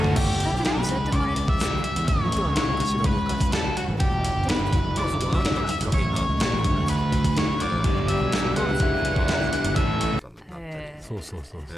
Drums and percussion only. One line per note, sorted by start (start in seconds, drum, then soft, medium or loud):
0.04 floor tom medium
0.16 kick loud
0.16 closed hi-hat medium
0.16 crash loud
0.40 closed hi-hat medium
0.65 snare loud
0.65 closed hi-hat medium
0.89 closed hi-hat medium
1.12 kick loud
1.12 closed hi-hat medium
1.36 closed hi-hat medium
1.48 kick medium
1.60 snare loud
1.60 closed hi-hat medium
1.84 closed hi-hat medium
1.96 closed hi-hat medium
2.08 kick loud
2.08 closed hi-hat medium
2.32 closed hi-hat medium
2.56 snare loud
2.56 closed hi-hat medium
2.80 closed hi-hat medium
3.04 kick loud
3.04 closed hi-hat medium
3.29 closed hi-hat medium
3.41 kick medium
3.41 closed hi-hat medium
3.52 snare loud
3.52 closed hi-hat medium
3.77 closed hi-hat medium
4.00 kick loud
4.00 closed hi-hat medium
4.24 closed hi-hat medium
4.49 snare loud
4.49 closed hi-hat medium
4.73 kick loud
4.73 closed hi-hat medium
4.96 snare soft
4.96 closed hi-hat medium
5.21 closed hi-hat medium
5.33 kick medium
5.45 snare loud
5.45 closed hi-hat medium
5.69 closed hi-hat medium
5.81 closed hi-hat medium
5.92 kick loud
5.92 closed hi-hat medium
6.16 closed hi-hat medium
6.40 snare loud
6.40 closed hi-hat medium
6.64 kick loud
6.64 closed hi-hat medium
6.88 closed hi-hat medium
7.12 kick medium
7.12 closed hi-hat medium
7.24 kick medium
7.24 closed hi-hat medium
7.37 snare loud
7.37 closed hi-hat medium
7.60 closed hi-hat medium
7.84 kick loud
7.84 closed hi-hat medium
8.08 closed hi-hat medium
8.32 snare loud
8.32 closed hi-hat medium
8.56 closed hi-hat medium
8.80 kick loud
8.80 snare soft
8.80 closed hi-hat medium
9.05 closed hi-hat medium
9.16 kick loud
9.28 snare loud
9.28 closed hi-hat medium
9.53 closed hi-hat medium
9.64 closed hi-hat medium
9.76 kick loud
9.76 closed hi-hat medium
10.01 closed hi-hat medium